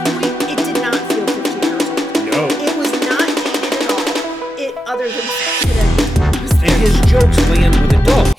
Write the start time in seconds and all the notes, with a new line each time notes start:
Already playing: E3 B3 F#4 G4, riser
0.05 E4, snare, closed hi-hat
0.23 B4, snare, closed hi-hat
0.40 snare, closed hi-hat
0.58 E4, snare, closed hi-hat
0.75 B4, snare, closed hi-hat
0.93 snare, closed hi-hat
1.10 E4, snare, closed hi-hat
1.28 B4, snare, closed hi-hat
1.45 snare, closed hi-hat
1.63 E4, snare, closed hi-hat
1.80 B4, snare, closed hi-hat
1.97 snare, closed hi-hat
2.15 E4, snare, closed hi-hat
2.32 B4, snare, closed hi-hat
2.50 snare, closed hi-hat
2.67 E4, snare, closed hi-hat
2.85 B4, snare, closed hi-hat
2.93 snare
3.02 snare, closed hi-hat
3.11 snare
3.19 E4, snare, closed hi-hat
3.28 snare
3.37 B4, snare, closed hi-hat
3.46 snare
3.54 snare, closed hi-hat
3.63 snare
3.72 E4, snare, closed hi-hat
3.81 snare
3.89 B4, snare, closed hi-hat
3.98 snare
4.07 snare, closed hi-hat
4.15 snare
4.24 E4
4.42 B4
4.76 E4
4.94 B4, reverse cymbal
5.29 B4
5.46 E4
5.64 E1 E3 B3 F#4 G4, kick, closed hi-hat, crash, impact
5.81 closed hi-hat
5.98 snare, closed hi-hat
6.07 closed hi-hat
6.16 D2, kick, closed hi-hat
6.33 snare, closed hi-hat
6.51 kick, closed hi-hat
6.68 E1, snare, closed hi-hat
6.77 closed hi-hat
6.86 open hi-hat
6.94 snare
7.03 kick, closed hi-hat
7.21 kick, closed hi-hat
7.38 snare, closed hi-hat
7.47 closed hi-hat
7.55 F#1, closed hi-hat
7.73 snare, closed hi-hat
7.90 E1, kick, closed hi-hat
8.08 snare, closed hi-hat
8.17 closed hi-hat
8.25 E1, snare, open hi-hat